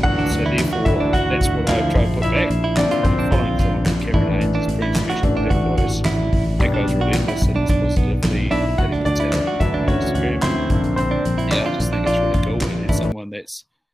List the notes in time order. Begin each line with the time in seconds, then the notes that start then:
0.03 D2 E3 F#3 D4 F#4 F#5, kick, crash
0.18 D4, snare
0.31 D2, closed hi-hat
0.46 E4
0.59 snare, clap, closed hi-hat
0.73 F#4
0.85 D2 E3 F#3 D4 E4 E5, kick, closed hi-hat
1.00 D4
1.13 D2 F#4 F#5, kick, closed hi-hat
1.41 D2 F#4, kick, closed hi-hat
1.67 D2 F3 E4 F5, snare, clap, closed hi-hat
1.95 A#1, kick, open hi-hat
2.22 E4 E5, closed hi-hat
2.36 D4, snare
2.50 A#1, closed hi-hat
2.64 E4
2.77 D3 A#3 C4 D4 D5, snare, clap, closed hi-hat
2.91 F4, closed hi-hat
3.03 A#1 C4 C5, kick, closed hi-hat
3.19 D4
3.32 A#1 F4, kick, closed hi-hat
3.59 A#1 F4, kick, closed hi-hat
3.86 A#1, snare, clap, closed hi-hat
4.00 closed hi-hat
4.14 A1 E3 A3 D4 E4, kick, crash
4.41 closed hi-hat
4.55 D4
4.68 A1, closed hi-hat
4.82 E4
4.96 snare, clap, closed hi-hat
5.10 F#4, closed hi-hat
5.23 A1 E3 A3 D4, kick, closed hi-hat
5.37 D4
5.50 A1 F#4, kick, closed hi-hat
5.78 A1 F#4, kick, closed hi-hat
6.05 A1 E4, snare, clap, closed hi-hat
6.33 A1, kick, open hi-hat
6.59 B1 G3 B3 D4, kick, closed hi-hat
6.74 D4
6.88 B1, closed hi-hat
7.01 F#4
7.14 snare, clap, closed hi-hat
7.28 E4, closed hi-hat
7.42 B1, kick, closed hi-hat
7.56 D4
7.69 B1 D4, kick, closed hi-hat
7.96 B1 B3, kick, closed hi-hat
8.24 B1, snare, clap, closed hi-hat
8.51 B1 D4 E4 E5, open hi-hat
8.78 D2 F#4 F#5, kick, closed hi-hat
8.92 D4, snare
9.05 D2 D4 D5, closed hi-hat
9.20 E4, closed hi-hat
9.33 snare, clap, closed hi-hat
9.47 F#4
9.60 D2 E3 F#3 D4 E4 E5, kick, closed hi-hat
9.74 D4
9.88 D2 C#4 F#4 C#5, kick, closed hi-hat
10.15 D2 F#4, closed hi-hat
10.42 D2 C4 E4 C5, snare, clap, closed hi-hat
10.70 A#1 D3 A#3 C4, kick, closed hi-hat
10.84 closed hi-hat
10.96 C4 C5, closed hi-hat
11.11 D4
11.25 A#1, closed hi-hat
11.38 E4, closed hi-hat
11.51 D4 D5, snare, clap, closed hi-hat
11.66 F4
11.80 A#1, closed hi-hat
11.93 D4
12.06 A#1 D4 F4 D5, closed hi-hat
12.34 A#1 F4, kick, closed hi-hat
12.61 A#1, snare, clap, closed hi-hat
12.89 A1 E3 A3 D4 E4, kick, closed hi-hat
13.03 closed hi-hat